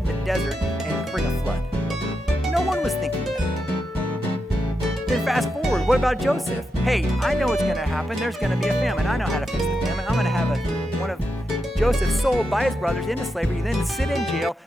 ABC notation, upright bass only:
X:1
M:4/4
L:1/8
Q:"Swing" 1/4=215
K:Amix
V:1 name="Upright bass" clef=bass
A,,,4 E,,4 | E,,,4 A,,,4 | D,,4 A,,,4 | ^D,,4 A,,4 |
A,,,4 E,,4 | F,,,4 C,,4 | B,,,4 F,,,4 | E,,4 B,,,4 |
A,,,4 F,,,4 | B,,,4 E,,4 | A,,,4 E,,,4 | D,,4 A,,,4 |
A,,,4 E,,4 |]